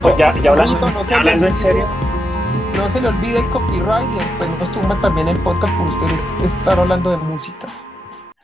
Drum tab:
HH |x-x---x-x-x-xx--|x-----x-x--xx-ox|x-x---x-x-x-xx--|x-----x-x--xx-ox|
CP |--------x-------|----------x-----|--------x-------|------x---x-----|
SD |----------r-----|-----------r----|----------r-----|-----------r----|
FT |----------------|----------------|----------------|----------------|
BD |o--o----------o-|o--o------o--o--|o--o----------o-|o--o------o--o--|

HH |----------------|
CP |x---------------|
SD |----------------|
FT |o---------------|
BD |o---------------|